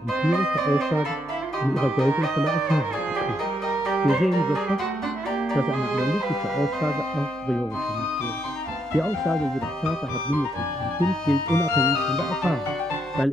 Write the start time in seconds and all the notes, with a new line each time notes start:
0.08 C4 C5 D#5 C6
0.33 D#5 C6
0.57 C4 D5 D#5 C6
0.80 C5 D#5 C6
0.93 A#4
1.05 D3 A4 F5 B5
1.28 E4 F5 B5
1.42 F4
1.53 D#3 G4 D#5 C6
1.76 G4 D#5 C6
1.99 D#3 A#4 D#5 G5
2.23 D#5 G5
2.46 D#3 D5 D#5 G5
2.70 C5 D#5 G5
2.82 A#4
2.93 F3 G#4 D5 G#5
3.15 G4 D5 G#5
3.29 G#4
3.39 G3 A#4 D#5 G5
3.62 A#4 D#5 G5
3.85 G3 G4 D5 A#5
4.08 C5 D5 A#5
4.32 G3 A#4 D5 A#5
4.55 G#4 D5 A#5
4.68 G4
4.79 A3 F#4 F#5 C6
5.02 D4 F#5 C6
5.15 E4
5.26 A#3 G4 D5 A#5
5.49 G4 D5 A#5
5.73 G#3 G#4 D#5 C6
5.98 C5
6.22 G3 B4 F5 G5
6.47 B4
6.72 C4 C5 D#5 G5
7.72 C3 D#4 D#5 C6
7.97 C3 D#4 D#6
8.20 C3 D#4 G5 D6
8.44 C3 D#4 C6
8.56 A#5
8.68 D2 B3 F5 A5
8.91 D2 B3 E5
9.03 F5
9.14 D#2 C4 G5
9.38 D#2 C4 G5
9.61 D#2 G4 D#5 A#5
9.85 D#2 G4 D#6
10.09 D#2 G4 A#4 D6
10.32 D#2 G4 C6
10.45 A#5
10.55 F2 D4 D5 G#5
10.78 F2 D4 G5
10.91 G#5
11.02 G2 D#4 D#5 A#5
11.25 G2 D#4 A#5
11.48 G2 A#4 F5 D6
11.71 G2 A#4 F6
11.94 C3 G4 D#5 D#6
12.19 C3 G4 C6
12.31 A#5
12.42 D3 F#4 D5 A5
12.66 D3 F#4 F#5
12.79 G5
12.90 D3 F#4 C5 A5
13.13 D3 F#4 A5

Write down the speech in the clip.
empirische Aussage in ihrer Geltung von der Erfahrung abhängt. Wir sehen sofort, dass eine analytische Aussage auch priorischer Natur ist. Die Aussage, jeder Vater hat mindestens ein Kind, gilt unabhängig von der Erfahrung, weil